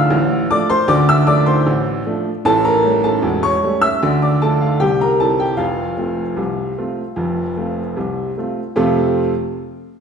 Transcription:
upright piano
Already playing: D2 D3 F3 A3 D4 D5 E5 F5 D6 E6 F6
0.10 A1 A2
0.51 F3 A3 D4 D5 D6
0.70 C5 C6
0.88 D2 D3 D5 D6
1.09 E5 E6
1.26 F3 A3 D4 D5 D6
1.46 C5 C6
1.66 A1 A2
2.06 F3 A3 D4
2.45 A1 A2 A4 A5
2.65 A#4 A#5
2.84 G3 A3 C#4
3.04 A4 A5
3.22 E1 E2
3.43 C#5 C#6
3.63 G3 A3 C#4
3.82 E5 E6
4.02 D2 D3
4.22 D5 D6
4.42 F3 A3 D4 A4 A5
4.61 F4 F5
4.80 C2 C3 G4 G5
5.01 A#4 A#5
5.20 G3 C4 E4 A4 A5
5.40 G4 G5
5.57 F1 F2 F4 F5
5.97 A3 C4 F4
6.36 C2 C3
6.78 A3 C4 F4
7.16 F1 F2
7.57 A3 C4 F4
7.96 C2 C3
8.38 A3 C4 F4
8.76 F2 C3 A3 C4 F4 A4

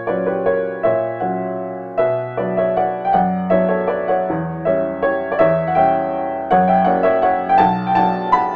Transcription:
upright piano
Already playing: A#2 A#4 C#5
0.07 F#3 C#4 B4 D5
0.27 G4 B4
0.46 A#4 C#5
0.83 A#2 C#5 E5
1.20 F#3 C#4 C#5 F#5
1.98 B2 B4 E5
2.37 F#3 B3 D4 B4 D5
2.57 C#5 E5
2.77 D5 F#5
3.05 G5
3.13 F#2 D5 F#5
3.50 F#3 B3 D4 C#5 E5
3.68 A4 C#5
3.87 B4 D5
4.08 C#5 F#5
4.30 E2
4.65 G3 C#4 C#5 E5
5.03 G4 C#5
5.32 D5
5.39 E2 C#5 E5
5.67 F#5
5.75 G3 C#4 E5 G5
6.51 F#2 C#5 F#5
6.68 E5 G5
6.85 F#3 A#3 C#4 D5 F#5
7.03 C#5 E5
7.22 C#5 F#5
7.49 G5
7.58 B1 F#5 A5
7.87 G5
7.95 F#3 B3 D4 F#5 A5
8.32 F#5 B5

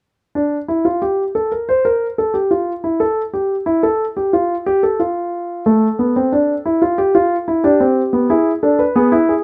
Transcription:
grand piano
0.35 D4
0.68 E4
0.85 F4
1.02 G4
1.35 A4
1.52 A#4
1.69 C5
1.85 A#4
2.18 A4
2.34 G4
2.51 F4
2.84 E4
3.00 A4
3.33 G4
3.66 E4
3.83 A4
4.17 G4
4.33 F4
4.66 G4
4.83 A4
5.00 F4
5.66 A3 A4
5.99 B3
6.16 C4
6.32 D4
6.66 E4
6.82 F4
6.98 G4
7.15 F4
7.48 E4
7.64 D4 G4
7.80 C4
8.13 B3
8.30 E4 G#4
8.63 D4 A4
8.79 B4
8.96 B3 G#4
9.12 E4
9.29 G#4

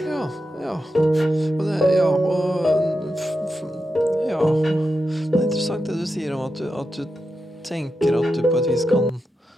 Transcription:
felt piano
Already playing: D#3 F#3 F#4 F#5 B5 F#6
0.95 D#3 A#4
1.81 F#3 C#5
2.65 D#5
3.95 A#4
4.40 D#3 A#4
5.33 G#3 B4
8.01 E3 G#4
8.44 B4
8.68 A#4
8.91 G#3 B4

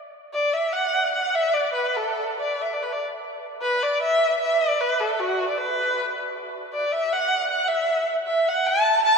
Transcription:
erhu
0.34 D5
0.53 E5
0.73 F#5
1.13 F#5
1.34 E5
1.54 D5
1.73 B4
1.97 A4
2.40 D5
2.61 E5
2.73 D5
2.83 B4
2.93 D5
3.62 B4
3.83 D5
4.02 E5
4.41 E5
4.61 D5
4.81 B4
5.00 A4
5.20 F#4
5.49 D5
5.58 B4
6.73 D5
6.92 E5
7.12 F#5
7.51 F#5
7.68 E5
8.26 E5
8.48 F#5
8.67 A5
9.05 A5

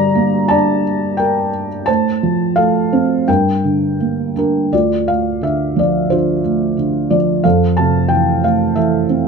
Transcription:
felt piano
Already playing: G2 D3 G3 G4 D5 A#5
0.15 A#3
0.48 D4 D5 A5
1.17 A#4 G5
1.86 A2 C5 A5
2.23 F3
2.56 A3 A4 F5
2.93 C4
3.28 G2 A#4 G5
3.64 D3
4.00 A#3
4.36 D4 A#4
4.72 D2 F4 D5
5.08 A2 F5
5.41 D3 E5
5.76 F3 D5
6.10 D3 F4 C5
6.44 A3
6.77 D3
7.10 F3 D5
7.44 F2 A4 F5
7.77 C3 A5
8.08 E3 G5
8.43 A3 F5
8.76 E3 A4 E5
9.09 C4

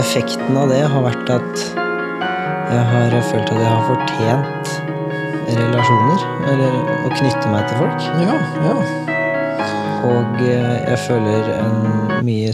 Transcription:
harp
Already playing: D#2 F3 C#4 D#4 F4 G#4 C#5 D#5
0.16 C#4
0.39 A#2 D#5
0.62 F3
0.84 G#4
1.09 C#4
1.32 F3
1.53 G#4
1.76 F4 F5
1.98 C#4
2.21 F#2 F#5
2.44 D#3
2.66 G#4
2.88 C#5
3.11 D#4 G#5
3.33 C#5
3.56 D#4 A#5
3.78 C#4
3.99 C#3 G#5
4.22 D#3
4.43 G#4
4.66 C#5
4.87 D#4
5.10 C#5
5.33 D#4
5.56 C#4
5.77 B2 B5
6.00 D#3
6.21 F#4
6.42 C#5
6.64 D#4
6.87 C#5
7.10 D#4 G#5
7.33 C#4
7.58 B3 F#5
7.81 D#3
8.05 F#4
8.30 C#5
8.55 D#4
8.80 C#5
9.07 D#4 E5
9.34 C#4
9.58 G#2 G#5
9.84 D#3
10.10 F#4
10.34 C#5
10.61 F#5
10.86 C#5
11.09 D#4
11.34 C#4
11.59 G#3
11.84 D#3
12.09 F#4 C#5

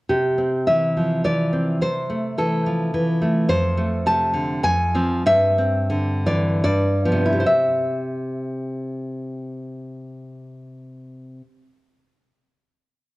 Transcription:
nylon-string guitar
0.10 C3 G4
0.39 C4
0.68 E3 E5
0.97 F3
1.24 E3 D5
1.52 C4
1.81 C3 C5
2.09 A3
2.38 E3 A4
2.66 F3
2.94 E3
3.21 A3
3.49 F2 C5
3.77 A3
4.06 C3 A5
4.34 D3
4.63 F2 G#5
4.95 F3 C4
5.26 G2 E5
5.58 C4
5.90 D3
6.26 E3 D5
6.64 G2 D5
7.05 F3 B3
7.12 C3
7.26 E4
7.33 G4
7.40 C5
7.46 E5

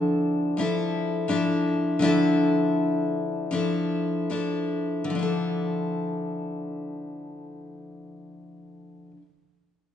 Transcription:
steel-string acoustic guitar
Already playing: D3 F3 D4 E4 A4
0.57 F3 D4 E4 A4
1.28 F3 D4 E4 A4
1.99 D3 F3 D4 E4
2.04 A4
3.51 F3 D4 E4 A4
4.30 F3 D4 E4 A4
5.04 D3
5.10 F3
5.15 D4 E4
5.23 A4

